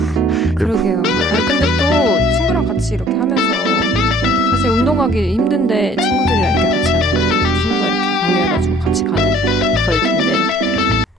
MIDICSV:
0, 0, Header, 1, 5, 480
1, 0, Start_track
1, 0, Key_signature, 1, "minor"
1, 0, Tempo, 580271
1, 370, Time_signature, 4, 2, 24, 8
1, 9132, End_track
2, 0, Start_track
2, 0, Title_t, "Lead electric guitar"
2, 0, Program_c, 0, 29
2, 866, Note_on_c, 0, 71, 81
2, 982, Note_off_c, 0, 71, 0
2, 1000, Note_on_c, 0, 74, 76
2, 1099, Note_off_c, 0, 74, 0
2, 1111, Note_on_c, 0, 71, 88
2, 1224, Note_off_c, 0, 71, 0
2, 1238, Note_on_c, 0, 74, 68
2, 1338, Note_off_c, 0, 74, 0
2, 1348, Note_on_c, 0, 71, 84
2, 1463, Note_off_c, 0, 71, 0
2, 1483, Note_on_c, 0, 74, 74
2, 1580, Note_off_c, 0, 74, 0
2, 1592, Note_on_c, 0, 76, 90
2, 2048, Note_off_c, 0, 76, 0
2, 2793, Note_on_c, 0, 69, 98
2, 2906, Note_off_c, 0, 69, 0
2, 2917, Note_on_c, 0, 74, 83
2, 3018, Note_off_c, 0, 74, 0
2, 3031, Note_on_c, 0, 69, 95
2, 3145, Note_off_c, 0, 69, 0
2, 3159, Note_on_c, 0, 74, 78
2, 3259, Note_off_c, 0, 74, 0
2, 3273, Note_on_c, 0, 69, 92
2, 3386, Note_off_c, 0, 69, 0
2, 3399, Note_on_c, 0, 74, 85
2, 3510, Note_off_c, 0, 74, 0
2, 3510, Note_on_c, 0, 76, 104
2, 3967, Note_off_c, 0, 76, 0
2, 4953, Note_on_c, 0, 79, 98
2, 5176, Note_off_c, 0, 79, 0
2, 5197, Note_on_c, 0, 81, 83
2, 5320, Note_off_c, 0, 81, 0
2, 5320, Note_on_c, 0, 79, 87
2, 5419, Note_off_c, 0, 79, 0
2, 5435, Note_on_c, 0, 76, 90
2, 5566, Note_off_c, 0, 76, 0
2, 5566, Note_on_c, 0, 74, 85
2, 5662, Note_off_c, 0, 74, 0
2, 5679, Note_on_c, 0, 76, 90
2, 5789, Note_off_c, 0, 76, 0
2, 5805, Note_on_c, 0, 74, 83
2, 5902, Note_off_c, 0, 74, 0
2, 5922, Note_on_c, 0, 71, 94
2, 6030, Note_off_c, 0, 71, 0
2, 6049, Note_on_c, 0, 69, 89
2, 6162, Note_off_c, 0, 69, 0
2, 6162, Note_on_c, 0, 67, 80
2, 7078, Note_off_c, 0, 67, 0
2, 7593, Note_on_c, 0, 76, 95
2, 7728, Note_off_c, 0, 76, 0
2, 7728, Note_on_c, 0, 74, 97
2, 7836, Note_off_c, 0, 74, 0
2, 7836, Note_on_c, 0, 71, 82
2, 7946, Note_off_c, 0, 71, 0
2, 7959, Note_on_c, 0, 76, 107
2, 8057, Note_off_c, 0, 76, 0
2, 8079, Note_on_c, 0, 74, 74
2, 8188, Note_off_c, 0, 74, 0
2, 8202, Note_on_c, 0, 69, 82
2, 8299, Note_off_c, 0, 69, 0
2, 8316, Note_on_c, 0, 76, 90
2, 8426, Note_off_c, 0, 76, 0
2, 8438, Note_on_c, 0, 74, 75
2, 8537, Note_off_c, 0, 74, 0
2, 8549, Note_on_c, 0, 69, 85
2, 8662, Note_off_c, 0, 69, 0
2, 8680, Note_on_c, 0, 76, 99
2, 8788, Note_off_c, 0, 76, 0
2, 8788, Note_on_c, 0, 74, 82
2, 8902, Note_off_c, 0, 74, 0
2, 8919, Note_on_c, 0, 69, 74
2, 9017, Note_off_c, 0, 69, 0
2, 9030, Note_on_c, 0, 69, 104
2, 9132, Note_off_c, 0, 69, 0
2, 9132, End_track
3, 0, Start_track
3, 0, Title_t, "Tine electric piano"
3, 0, Program_c, 1, 4
3, 131, Note_on_c, 1, 57, 95
3, 132, Note_on_c, 1, 59, 82
3, 135, Note_on_c, 1, 63, 84
3, 135, Note_on_c, 1, 66, 99
3, 371, Note_off_c, 1, 57, 0
3, 371, Note_off_c, 1, 59, 0
3, 372, Note_off_c, 1, 63, 0
3, 373, Note_off_c, 1, 66, 0
3, 612, Note_on_c, 1, 55, 80
3, 612, Note_on_c, 1, 62, 78
3, 613, Note_on_c, 1, 59, 73
3, 614, Note_on_c, 1, 66, 103
3, 982, Note_off_c, 1, 55, 0
3, 982, Note_off_c, 1, 62, 0
3, 983, Note_off_c, 1, 59, 0
3, 983, Note_off_c, 1, 66, 0
3, 1090, Note_on_c, 1, 59, 61
3, 1090, Note_on_c, 1, 62, 59
3, 1091, Note_on_c, 1, 55, 70
3, 1092, Note_on_c, 1, 66, 63
3, 1461, Note_off_c, 1, 59, 0
3, 1461, Note_off_c, 1, 62, 0
3, 1462, Note_off_c, 1, 55, 0
3, 1462, Note_off_c, 1, 66, 0
3, 1569, Note_on_c, 1, 55, 74
3, 1570, Note_on_c, 1, 62, 66
3, 1572, Note_on_c, 1, 59, 66
3, 1572, Note_on_c, 1, 66, 79
3, 1941, Note_off_c, 1, 55, 0
3, 1941, Note_off_c, 1, 62, 0
3, 1942, Note_off_c, 1, 59, 0
3, 1943, Note_off_c, 1, 66, 0
3, 2057, Note_on_c, 1, 55, 81
3, 2057, Note_on_c, 1, 59, 72
3, 2060, Note_on_c, 1, 62, 65
3, 2061, Note_on_c, 1, 66, 80
3, 2294, Note_off_c, 1, 55, 0
3, 2294, Note_off_c, 1, 59, 0
3, 2296, Note_off_c, 1, 62, 0
3, 2296, Note_off_c, 1, 66, 0
3, 2539, Note_on_c, 1, 55, 78
3, 2539, Note_on_c, 1, 59, 77
3, 2539, Note_on_c, 1, 60, 81
3, 2543, Note_on_c, 1, 64, 102
3, 2906, Note_off_c, 1, 55, 0
3, 2906, Note_off_c, 1, 59, 0
3, 2906, Note_off_c, 1, 60, 0
3, 2908, Note_off_c, 1, 64, 0
3, 3017, Note_on_c, 1, 55, 66
3, 3018, Note_on_c, 1, 60, 59
3, 3021, Note_on_c, 1, 59, 56
3, 3022, Note_on_c, 1, 64, 76
3, 3385, Note_off_c, 1, 55, 0
3, 3386, Note_off_c, 1, 60, 0
3, 3387, Note_off_c, 1, 59, 0
3, 3388, Note_off_c, 1, 64, 0
3, 3492, Note_on_c, 1, 55, 77
3, 3493, Note_on_c, 1, 59, 75
3, 3494, Note_on_c, 1, 64, 79
3, 3495, Note_on_c, 1, 60, 70
3, 3863, Note_off_c, 1, 55, 0
3, 3863, Note_off_c, 1, 59, 0
3, 3864, Note_off_c, 1, 60, 0
3, 3864, Note_off_c, 1, 64, 0
3, 3976, Note_on_c, 1, 55, 79
3, 3978, Note_on_c, 1, 60, 66
3, 3979, Note_on_c, 1, 59, 74
3, 3979, Note_on_c, 1, 64, 91
3, 4214, Note_off_c, 1, 55, 0
3, 4215, Note_off_c, 1, 59, 0
3, 4215, Note_off_c, 1, 60, 0
3, 4216, Note_off_c, 1, 64, 0
3, 4455, Note_on_c, 1, 55, 88
3, 4457, Note_on_c, 1, 59, 81
3, 4458, Note_on_c, 1, 66, 91
3, 4459, Note_on_c, 1, 62, 83
3, 4824, Note_off_c, 1, 55, 0
3, 4825, Note_off_c, 1, 59, 0
3, 4825, Note_off_c, 1, 66, 0
3, 4826, Note_off_c, 1, 62, 0
3, 4936, Note_on_c, 1, 55, 65
3, 4937, Note_on_c, 1, 62, 65
3, 4939, Note_on_c, 1, 66, 68
3, 4940, Note_on_c, 1, 59, 62
3, 5305, Note_off_c, 1, 55, 0
3, 5305, Note_off_c, 1, 62, 0
3, 5306, Note_off_c, 1, 59, 0
3, 5306, Note_off_c, 1, 66, 0
3, 5411, Note_on_c, 1, 55, 78
3, 5412, Note_on_c, 1, 59, 77
3, 5412, Note_on_c, 1, 62, 71
3, 5415, Note_on_c, 1, 66, 95
3, 5782, Note_off_c, 1, 55, 0
3, 5782, Note_off_c, 1, 62, 0
3, 5783, Note_off_c, 1, 59, 0
3, 5784, Note_off_c, 1, 66, 0
3, 5894, Note_on_c, 1, 59, 78
3, 5895, Note_on_c, 1, 62, 70
3, 5896, Note_on_c, 1, 55, 86
3, 5897, Note_on_c, 1, 66, 87
3, 6263, Note_off_c, 1, 59, 0
3, 6264, Note_off_c, 1, 55, 0
3, 6264, Note_off_c, 1, 62, 0
3, 6265, Note_off_c, 1, 66, 0
3, 6371, Note_on_c, 1, 55, 77
3, 6372, Note_on_c, 1, 59, 68
3, 6373, Note_on_c, 1, 62, 67
3, 6375, Note_on_c, 1, 78, 80
3, 6742, Note_off_c, 1, 55, 0
3, 6742, Note_off_c, 1, 59, 0
3, 6742, Note_off_c, 1, 62, 0
3, 6744, Note_off_c, 1, 78, 0
3, 6851, Note_on_c, 1, 55, 83
3, 6851, Note_on_c, 1, 59, 62
3, 6852, Note_on_c, 1, 62, 69
3, 6856, Note_on_c, 1, 66, 91
3, 7221, Note_off_c, 1, 55, 0
3, 7221, Note_off_c, 1, 59, 0
3, 7222, Note_off_c, 1, 62, 0
3, 7224, Note_off_c, 1, 66, 0
3, 7329, Note_on_c, 1, 55, 97
3, 7329, Note_on_c, 1, 59, 74
3, 7331, Note_on_c, 1, 62, 86
3, 7331, Note_on_c, 1, 66, 104
3, 7700, Note_off_c, 1, 55, 0
3, 7700, Note_off_c, 1, 59, 0
3, 7701, Note_off_c, 1, 62, 0
3, 7701, Note_off_c, 1, 66, 0
3, 7802, Note_on_c, 1, 55, 77
3, 7806, Note_on_c, 1, 62, 68
3, 7808, Note_on_c, 1, 59, 70
3, 7808, Note_on_c, 1, 66, 88
3, 8046, Note_off_c, 1, 55, 0
3, 8047, Note_off_c, 1, 62, 0
3, 8049, Note_off_c, 1, 59, 0
3, 8049, Note_off_c, 1, 66, 0
3, 8288, Note_on_c, 1, 55, 68
3, 8288, Note_on_c, 1, 59, 68
3, 8290, Note_on_c, 1, 60, 66
3, 8291, Note_on_c, 1, 64, 85
3, 8659, Note_off_c, 1, 55, 0
3, 8659, Note_off_c, 1, 59, 0
3, 8660, Note_off_c, 1, 60, 0
3, 8660, Note_off_c, 1, 64, 0
3, 8771, Note_on_c, 1, 55, 66
3, 8771, Note_on_c, 1, 60, 58
3, 8773, Note_on_c, 1, 59, 61
3, 8773, Note_on_c, 1, 64, 73
3, 9132, Note_off_c, 1, 55, 0
3, 9132, Note_off_c, 1, 59, 0
3, 9132, Note_off_c, 1, 60, 0
3, 9132, Note_off_c, 1, 64, 0
3, 9132, End_track
4, 0, Start_track
4, 0, Title_t, "Fingered electric bass"
4, 0, Program_c, 2, 33
4, 0, Note_on_c, 2, 39, 69
4, 267, Note_off_c, 2, 39, 0
4, 368, Note_on_c, 2, 40, 91
4, 557, Note_off_c, 2, 40, 0
4, 1328, Note_on_c, 2, 40, 100
4, 1618, Note_off_c, 2, 40, 0
4, 1813, Note_on_c, 2, 35, 80
4, 2190, Note_off_c, 2, 35, 0
4, 2290, Note_on_c, 2, 33, 102
4, 2480, Note_off_c, 2, 33, 0
4, 3252, Note_on_c, 2, 33, 89
4, 3541, Note_off_c, 2, 33, 0
4, 3734, Note_on_c, 2, 30, 79
4, 4111, Note_off_c, 2, 30, 0
4, 4210, Note_on_c, 2, 28, 101
4, 4399, Note_off_c, 2, 28, 0
4, 5169, Note_on_c, 2, 28, 103
4, 5458, Note_off_c, 2, 28, 0
4, 5648, Note_on_c, 2, 28, 83
4, 6026, Note_off_c, 2, 28, 0
4, 6131, Note_on_c, 2, 28, 109
4, 6320, Note_off_c, 2, 28, 0
4, 7086, Note_on_c, 2, 28, 89
4, 7376, Note_off_c, 2, 28, 0
4, 7568, Note_on_c, 2, 31, 78
4, 7946, Note_off_c, 2, 31, 0
4, 8048, Note_on_c, 2, 33, 102
4, 8237, Note_off_c, 2, 33, 0
4, 9010, Note_on_c, 2, 33, 87
4, 9132, Note_off_c, 2, 33, 0
4, 9132, End_track
5, 0, Start_track
5, 0, Title_t, "Muted fingered electric bass strokes"
5, 1213, Note_on_c, 9, 29, 35
5, 1296, Note_off_c, 9, 29, 0
5, 1702, Note_on_c, 9, 29, 36
5, 1785, Note_off_c, 9, 29, 0
5, 3141, Note_on_c, 9, 29, 36
5, 3223, Note_off_c, 9, 29, 0
5, 3618, Note_on_c, 9, 29, 35
5, 3701, Note_off_c, 9, 29, 0
5, 5057, Note_on_c, 9, 29, 35
5, 5139, Note_off_c, 9, 29, 0
5, 5535, Note_on_c, 9, 29, 38
5, 5618, Note_off_c, 9, 29, 0
5, 6979, Note_on_c, 9, 29, 36
5, 7061, Note_off_c, 9, 29, 0
5, 7455, Note_on_c, 9, 29, 34
5, 7538, Note_off_c, 9, 29, 0
5, 8897, Note_on_c, 9, 29, 36
5, 8979, Note_off_c, 9, 29, 0
5, 9132, End_track
0, 0, End_of_file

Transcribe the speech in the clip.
그러게요. 네. 아 근데 또 친구랑 같이 이렇게 하면서 사실 운동 가기 힘든데 친구들이랑 이렇게 같이 하면은 친구가 이렇게 격려해가지고 같이 가는 거일 텐데 그죠.